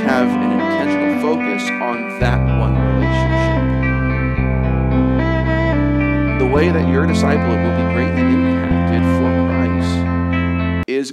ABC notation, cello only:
X:1
M:4/4
L:1/8
Q:1/4=111
K:C
V:1 name="Cello"
B,2 E D B,2 z2 | z2 C E E C3 | z2 C E E D3 | z2 A, C3 C2 |
C6 z2 |]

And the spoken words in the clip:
have an intentional focus on that one relationship. The way that your disciple will be greatly impacted for Christ is